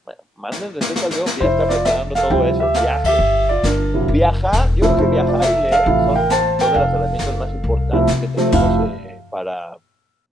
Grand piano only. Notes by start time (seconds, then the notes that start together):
1.41 E4 C5
1.69 F4 D5
1.85 A4 E5
2.15 A4 F5
2.30 C3 F3 G3 E4 C5 G5
2.60 G4 E5
2.76 A4 F5
3.06 G4 E5
3.49 F4 D5
3.64 D4 A#4
3.94 C3 F#3 A#3 E4
4.82 C3 F3 A3 E4
4.99 E4 C5
5.28 F4 D5
5.44 A4 E5
5.72 A4 F5
5.86 C3 F3 A3 E4
6.16 A#4 G5
6.31 C5 A5
6.61 A#4 G5
6.76 A4 F5
7.93 C3 F3 A3 E4
8.37 C3 F3 A3 C4
8.53 C3 F3 A3 E4 F5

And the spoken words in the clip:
Bueno, manden recetas luego que ya está preparando todo eso. Viajes. Viajar, yo creo que viajar y leer son dos de las herramientas más importantes que tenemos eh, para,